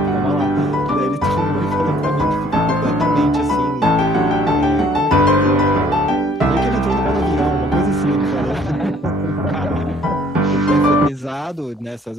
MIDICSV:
0, 0, Header, 1, 2, 480
1, 0, Start_track
1, 0, Key_signature, 1, "major"
1, 0, Tempo, 650054
1, 900, Time_signature, 2, 2, 24, 8
1, 5219, Tempo, 657895
1, 8159, End_track
2, 0, Start_track
2, 0, Title_t, "Grand piano"
2, 0, Program_c, 0, 0
2, 0, Note_on_c, 0, 31, 64
2, 0, Note_on_c, 0, 43, 72
2, 56, Note_on_c, 0, 78, 69
2, 63, Note_on_c, 0, 66, 54
2, 94, Control_c, 0, 64, 127
2, 144, Note_off_c, 0, 43, 0
2, 145, Note_off_c, 0, 31, 0
2, 180, Note_on_c, 0, 55, 40
2, 180, Note_on_c, 0, 59, 38
2, 185, Note_on_c, 0, 62, 47
2, 285, Note_off_c, 0, 66, 0
2, 299, Note_off_c, 0, 78, 0
2, 299, Note_on_c, 0, 79, 69
2, 307, Note_on_c, 0, 67, 55
2, 312, Note_off_c, 0, 55, 0
2, 312, Note_off_c, 0, 59, 0
2, 316, Note_off_c, 0, 62, 0
2, 418, Note_on_c, 0, 38, 61
2, 419, Note_on_c, 0, 26, 64
2, 427, Control_c, 0, 64, 0
2, 528, Note_off_c, 0, 67, 0
2, 539, Note_on_c, 0, 83, 71
2, 540, Note_off_c, 0, 79, 0
2, 548, Note_on_c, 0, 71, 54
2, 623, Note_off_c, 0, 38, 0
2, 624, Note_off_c, 0, 26, 0
2, 656, Note_off_c, 0, 71, 0
2, 657, Note_on_c, 0, 86, 75
2, 660, Note_off_c, 0, 83, 0
2, 661, Note_on_c, 0, 55, 41
2, 662, Note_on_c, 0, 59, 42
2, 667, Note_on_c, 0, 62, 43
2, 667, Note_on_c, 0, 74, 57
2, 793, Note_off_c, 0, 55, 0
2, 793, Note_off_c, 0, 59, 0
2, 797, Note_off_c, 0, 62, 0
2, 887, Note_off_c, 0, 74, 0
2, 897, Note_on_c, 0, 83, 87
2, 898, Note_on_c, 0, 31, 67
2, 899, Note_off_c, 0, 86, 0
2, 900, Note_on_c, 0, 43, 73
2, 906, Note_on_c, 0, 71, 62
2, 1015, Note_off_c, 0, 71, 0
2, 1015, Note_on_c, 0, 81, 75
2, 1018, Note_off_c, 0, 83, 0
2, 1028, Note_on_c, 0, 69, 61
2, 1036, Control_c, 0, 64, 127
2, 1103, Note_off_c, 0, 31, 0
2, 1104, Note_off_c, 0, 43, 0
2, 1138, Note_on_c, 0, 55, 46
2, 1141, Note_on_c, 0, 59, 41
2, 1142, Note_on_c, 0, 62, 48
2, 1247, Note_off_c, 0, 69, 0
2, 1257, Note_off_c, 0, 81, 0
2, 1264, Note_on_c, 0, 83, 78
2, 1270, Note_off_c, 0, 55, 0
2, 1272, Note_off_c, 0, 59, 0
2, 1272, Note_on_c, 0, 71, 58
2, 1273, Note_off_c, 0, 62, 0
2, 1383, Note_on_c, 0, 26, 65
2, 1384, Note_on_c, 0, 38, 62
2, 1387, Control_c, 0, 64, 0
2, 1489, Note_off_c, 0, 71, 0
2, 1501, Note_off_c, 0, 83, 0
2, 1501, Note_on_c, 0, 84, 79
2, 1509, Note_on_c, 0, 72, 58
2, 1586, Note_off_c, 0, 26, 0
2, 1586, Note_off_c, 0, 38, 0
2, 1616, Note_off_c, 0, 72, 0
2, 1620, Note_off_c, 0, 84, 0
2, 1622, Note_on_c, 0, 32, 65
2, 1622, Note_on_c, 0, 83, 75
2, 1625, Note_on_c, 0, 44, 68
2, 1630, Note_on_c, 0, 71, 59
2, 1813, Note_off_c, 0, 32, 0
2, 1815, Note_off_c, 0, 44, 0
2, 1848, Note_off_c, 0, 71, 0
2, 1860, Note_off_c, 0, 83, 0
2, 1863, Note_on_c, 0, 81, 90
2, 1865, Note_on_c, 0, 45, 78
2, 1867, Note_on_c, 0, 33, 71
2, 1871, Note_on_c, 0, 69, 71
2, 1977, Note_off_c, 0, 69, 0
2, 1981, Note_off_c, 0, 81, 0
2, 1984, Note_on_c, 0, 84, 87
2, 1991, Note_on_c, 0, 72, 65
2, 2011, Control_c, 0, 64, 127
2, 2067, Note_off_c, 0, 33, 0
2, 2067, Note_off_c, 0, 45, 0
2, 2103, Note_on_c, 0, 54, 48
2, 2106, Note_on_c, 0, 57, 46
2, 2109, Note_on_c, 0, 62, 52
2, 2209, Note_off_c, 0, 72, 0
2, 2221, Note_off_c, 0, 84, 0
2, 2221, Note_on_c, 0, 83, 89
2, 2229, Note_on_c, 0, 71, 64
2, 2233, Note_off_c, 0, 54, 0
2, 2236, Note_off_c, 0, 57, 0
2, 2238, Note_off_c, 0, 62, 0
2, 2342, Note_on_c, 0, 38, 70
2, 2344, Note_on_c, 0, 50, 71
2, 2349, Control_c, 0, 64, 0
2, 2447, Note_off_c, 0, 71, 0
2, 2459, Note_off_c, 0, 83, 0
2, 2469, Note_on_c, 0, 81, 77
2, 2475, Note_on_c, 0, 69, 60
2, 2544, Note_off_c, 0, 38, 0
2, 2545, Note_off_c, 0, 50, 0
2, 2579, Note_off_c, 0, 69, 0
2, 2579, Note_on_c, 0, 83, 88
2, 2583, Note_on_c, 0, 54, 43
2, 2584, Note_off_c, 0, 81, 0
2, 2586, Note_on_c, 0, 57, 47
2, 2586, Note_on_c, 0, 62, 52
2, 2589, Note_on_c, 0, 71, 65
2, 2714, Note_off_c, 0, 54, 0
2, 2716, Note_off_c, 0, 57, 0
2, 2716, Note_off_c, 0, 62, 0
2, 2807, Note_off_c, 0, 71, 0
2, 2819, Note_off_c, 0, 83, 0
2, 2820, Note_on_c, 0, 81, 106
2, 2821, Note_on_c, 0, 33, 80
2, 2821, Note_on_c, 0, 45, 86
2, 2828, Note_on_c, 0, 69, 77
2, 2935, Note_off_c, 0, 69, 0
2, 2939, Note_off_c, 0, 81, 0
2, 2944, Note_on_c, 0, 79, 94
2, 2952, Note_on_c, 0, 67, 71
2, 2963, Control_c, 0, 64, 127
2, 3023, Note_off_c, 0, 33, 0
2, 3023, Note_off_c, 0, 45, 0
2, 3057, Note_off_c, 0, 67, 0
2, 3061, Note_off_c, 0, 79, 0
2, 3061, Note_on_c, 0, 78, 84
2, 3062, Note_on_c, 0, 54, 57
2, 3065, Note_on_c, 0, 57, 52
2, 3068, Note_on_c, 0, 62, 53
2, 3069, Note_on_c, 0, 66, 65
2, 3175, Note_off_c, 0, 66, 0
2, 3179, Note_off_c, 0, 78, 0
2, 3181, Note_on_c, 0, 79, 84
2, 3189, Note_on_c, 0, 67, 63
2, 3192, Note_off_c, 0, 54, 0
2, 3195, Note_off_c, 0, 57, 0
2, 3197, Note_off_c, 0, 62, 0
2, 3295, Note_off_c, 0, 67, 0
2, 3299, Note_off_c, 0, 79, 0
2, 3299, Note_on_c, 0, 81, 93
2, 3301, Note_on_c, 0, 38, 81
2, 3301, Note_on_c, 0, 50, 75
2, 3304, Control_c, 0, 64, 0
2, 3305, Note_on_c, 0, 69, 75
2, 3413, Note_off_c, 0, 69, 0
2, 3416, Note_on_c, 0, 79, 90
2, 3418, Note_off_c, 0, 81, 0
2, 3424, Note_on_c, 0, 67, 66
2, 3503, Note_off_c, 0, 38, 0
2, 3503, Note_off_c, 0, 50, 0
2, 3532, Note_off_c, 0, 67, 0
2, 3536, Note_off_c, 0, 79, 0
2, 3537, Note_on_c, 0, 78, 86
2, 3539, Note_on_c, 0, 54, 53
2, 3540, Note_on_c, 0, 57, 53
2, 3544, Note_on_c, 0, 62, 52
2, 3545, Note_on_c, 0, 66, 65
2, 3653, Note_off_c, 0, 66, 0
2, 3655, Note_on_c, 0, 81, 96
2, 3656, Note_off_c, 0, 78, 0
2, 3665, Note_on_c, 0, 69, 72
2, 3670, Note_off_c, 0, 54, 0
2, 3671, Note_off_c, 0, 57, 0
2, 3674, Note_off_c, 0, 62, 0
2, 3772, Note_off_c, 0, 69, 0
2, 3772, Note_on_c, 0, 83, 107
2, 3773, Note_on_c, 0, 43, 97
2, 3776, Note_off_c, 0, 81, 0
2, 3776, Note_on_c, 0, 31, 92
2, 3781, Note_on_c, 0, 71, 92
2, 3890, Note_off_c, 0, 71, 0
2, 3890, Note_on_c, 0, 84, 104
2, 3894, Note_off_c, 0, 83, 0
2, 3896, Note_on_c, 0, 72, 81
2, 3922, Control_c, 0, 64, 127
2, 3978, Note_off_c, 0, 43, 0
2, 3980, Note_off_c, 0, 31, 0
2, 4006, Note_on_c, 0, 55, 56
2, 4011, Note_on_c, 0, 59, 52
2, 4016, Note_on_c, 0, 62, 56
2, 4119, Note_off_c, 0, 72, 0
2, 4127, Note_on_c, 0, 83, 98
2, 4133, Note_off_c, 0, 84, 0
2, 4136, Note_on_c, 0, 71, 75
2, 4141, Note_off_c, 0, 55, 0
2, 4144, Note_off_c, 0, 59, 0
2, 4148, Note_off_c, 0, 62, 0
2, 4249, Note_on_c, 0, 26, 76
2, 4251, Note_on_c, 0, 38, 84
2, 4262, Control_c, 0, 64, 0
2, 4359, Note_off_c, 0, 71, 0
2, 4370, Note_on_c, 0, 81, 91
2, 4371, Note_off_c, 0, 83, 0
2, 4377, Note_on_c, 0, 69, 70
2, 4456, Note_off_c, 0, 26, 0
2, 4457, Note_off_c, 0, 38, 0
2, 4487, Note_off_c, 0, 69, 0
2, 4491, Note_on_c, 0, 55, 46
2, 4492, Note_on_c, 0, 79, 92
2, 4493, Note_off_c, 0, 81, 0
2, 4496, Note_on_c, 0, 59, 47
2, 4499, Note_on_c, 0, 67, 69
2, 4500, Note_on_c, 0, 62, 56
2, 4624, Note_off_c, 0, 55, 0
2, 4628, Note_off_c, 0, 59, 0
2, 4630, Note_off_c, 0, 62, 0
2, 4720, Note_off_c, 0, 67, 0
2, 4728, Note_on_c, 0, 76, 97
2, 4729, Note_on_c, 0, 36, 96
2, 4731, Note_on_c, 0, 48, 86
2, 4733, Note_off_c, 0, 79, 0
2, 4734, Note_on_c, 0, 64, 74
2, 4846, Note_off_c, 0, 64, 0
2, 4849, Note_on_c, 0, 79, 96
2, 4851, Note_off_c, 0, 76, 0
2, 4858, Note_on_c, 0, 67, 74
2, 4905, Control_c, 0, 64, 127
2, 4936, Note_off_c, 0, 36, 0
2, 4937, Note_off_c, 0, 48, 0
2, 4971, Note_on_c, 0, 55, 51
2, 4976, Note_on_c, 0, 60, 49
2, 4978, Note_on_c, 0, 64, 54
2, 5080, Note_off_c, 0, 67, 0
2, 5092, Note_on_c, 0, 81, 83
2, 5093, Note_off_c, 0, 79, 0
2, 5100, Note_on_c, 0, 69, 60
2, 5105, Note_off_c, 0, 55, 0
2, 5108, Note_off_c, 0, 60, 0
2, 5110, Note_off_c, 0, 64, 0
2, 5209, Note_on_c, 0, 38, 79
2, 5212, Note_on_c, 0, 26, 68
2, 5222, Control_c, 0, 64, 0
2, 5321, Note_off_c, 0, 69, 0
2, 5330, Note_on_c, 0, 79, 72
2, 5334, Note_off_c, 0, 81, 0
2, 5337, Control_c, 0, 64, 127
2, 5337, Note_on_c, 0, 67, 57
2, 5416, Note_off_c, 0, 38, 0
2, 5417, Note_off_c, 0, 26, 0
2, 5445, Note_on_c, 0, 78, 70
2, 5447, Note_on_c, 0, 50, 41
2, 5448, Note_off_c, 0, 67, 0
2, 5452, Note_off_c, 0, 79, 0
2, 5454, Note_on_c, 0, 60, 47
2, 5457, Note_on_c, 0, 62, 42
2, 5457, Note_on_c, 0, 66, 58
2, 5582, Note_off_c, 0, 50, 0
2, 5587, Note_off_c, 0, 60, 0
2, 5588, Note_off_c, 0, 62, 0
2, 5680, Note_off_c, 0, 66, 0
2, 5691, Note_off_c, 0, 78, 0
2, 5693, Note_on_c, 0, 79, 72
2, 5695, Note_on_c, 0, 31, 63
2, 5695, Note_on_c, 0, 43, 69
2, 5703, Note_on_c, 0, 67, 54
2, 5705, Control_c, 0, 64, 0
2, 5828, Control_c, 0, 64, 127
2, 5900, Note_off_c, 0, 31, 0
2, 5900, Note_off_c, 0, 43, 0
2, 5937, Note_on_c, 0, 50, 36
2, 5943, Note_on_c, 0, 59, 39
2, 5945, Note_on_c, 0, 62, 40
2, 6069, Note_off_c, 0, 50, 0
2, 6073, Note_off_c, 0, 59, 0
2, 6075, Note_off_c, 0, 62, 0
2, 6175, Note_on_c, 0, 26, 57
2, 6177, Note_on_c, 0, 38, 50
2, 6186, Control_c, 0, 64, 0
2, 6380, Note_off_c, 0, 26, 0
2, 6381, Note_off_c, 0, 38, 0
2, 6422, Note_on_c, 0, 50, 34
2, 6427, Note_on_c, 0, 59, 39
2, 6428, Note_on_c, 0, 62, 41
2, 6553, Note_off_c, 0, 50, 0
2, 6557, Note_off_c, 0, 59, 0
2, 6558, Note_off_c, 0, 62, 0
2, 6657, Note_on_c, 0, 31, 56
2, 6660, Note_on_c, 0, 43, 59
2, 6790, Control_c, 0, 64, 127
2, 6863, Note_off_c, 0, 31, 0
2, 6864, Note_off_c, 0, 43, 0
2, 6901, Note_on_c, 0, 30, 54
2, 6904, Note_on_c, 0, 42, 51
2, 7081, Note_off_c, 0, 30, 0
2, 7083, Note_off_c, 0, 42, 0
2, 7115, Note_off_c, 0, 67, 0
2, 7139, Note_off_c, 0, 79, 0
2, 7139, Note_on_c, 0, 28, 52
2, 7142, Note_on_c, 0, 40, 53
2, 7146, Control_c, 0, 64, 0
2, 7320, Note_off_c, 0, 28, 0
2, 7322, Note_off_c, 0, 40, 0
2, 7380, Note_on_c, 0, 83, 68
2, 7383, Note_on_c, 0, 30, 54
2, 7383, Note_on_c, 0, 42, 52
2, 7390, Note_on_c, 0, 71, 51
2, 7391, Note_on_c, 0, 79, 49
2, 7562, Note_off_c, 0, 30, 0
2, 7562, Note_off_c, 0, 42, 0
2, 7615, Note_on_c, 0, 31, 78
2, 7615, Note_on_c, 0, 43, 90
2, 7782, Control_c, 0, 64, 127
2, 7820, Note_off_c, 0, 31, 0
2, 7820, Note_off_c, 0, 43, 0
2, 7835, Note_off_c, 0, 71, 0
2, 7835, Note_off_c, 0, 79, 0
2, 7851, Note_on_c, 0, 84, 93
2, 7854, Note_on_c, 0, 50, 49
2, 7857, Note_on_c, 0, 59, 48
2, 7858, Note_off_c, 0, 83, 0
2, 7861, Note_on_c, 0, 62, 51
2, 7861, Note_on_c, 0, 72, 66
2, 7971, Note_off_c, 0, 72, 0
2, 7971, Note_on_c, 0, 86, 94
2, 7974, Note_off_c, 0, 84, 0
2, 7980, Note_on_c, 0, 74, 73
2, 7986, Note_off_c, 0, 50, 0
2, 7989, Note_off_c, 0, 59, 0
2, 7992, Note_off_c, 0, 62, 0
2, 8095, Note_on_c, 0, 26, 78
2, 8096, Note_on_c, 0, 38, 74
2, 8102, Control_c, 0, 64, 0
2, 8159, Note_off_c, 0, 26, 0
2, 8159, Note_off_c, 0, 38, 0
2, 8159, Note_off_c, 0, 74, 0
2, 8159, Note_off_c, 0, 86, 0
2, 8159, End_track
0, 0, End_of_file